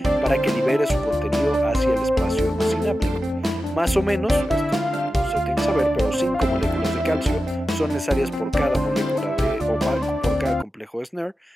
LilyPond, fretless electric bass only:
\new Staff \with { instrumentName = "Fretless electric bass" } { \clef bass \time 5/4 \key d \minor \tempo 4 = 141 d,16 r16 d4. c,16 r16 d,4. a,,4 | f,8 e,4. f,2 e,4 | d,16 r16 d4. c,16 r16 d,4. a,,4 | f,8 e,4. f,2 f4 |
d,16 r16 d4. c,16 r16 d,4. d,4 | }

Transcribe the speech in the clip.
para que libere su contenido hacia el espacio sináptico. Más o menos, esto no se lo tienen que saber, pero 5 moléculas de calcio son necesarias por cada molécula de, o por cada complejo de SNARE